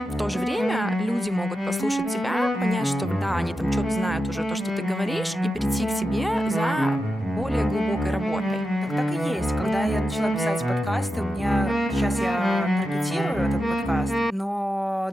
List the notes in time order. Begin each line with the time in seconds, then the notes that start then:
0.10 D2
0.36 B3
0.59 A3
0.84 F#3
1.08 G3
1.33 F#3
1.58 G3
1.83 C#4
2.07 A3
2.32 B3
2.58 F#3
2.81 C#3
3.06 G2
3.31 E2
3.59 C#2
3.86 A3
4.12 C#2
4.36 A3
4.61 G3
4.84 F#3
5.09 E3
5.34 F#3
5.58 C#2
5.82 A3
6.06 C#2
6.30 A3
6.53 E3
6.78 C#3
7.02 A2
7.23 F#2
7.48 D2
7.74 A3
7.97 D2
8.21 A3
8.42 G3
8.68 F#3
8.90 D3
9.15 E3
9.39 D2
9.64 A3
9.89 D2
10.13 A3
10.37 E3
10.62 B2
10.87 G2
11.13 E2
11.40 C#2
11.68 A#3
11.93 C#2
12.17 A#3
12.40 G3
12.65 F#3
12.88 D3
13.12 E3
13.36 C#2
13.63 A#3
13.87 C#2
14.11 A#3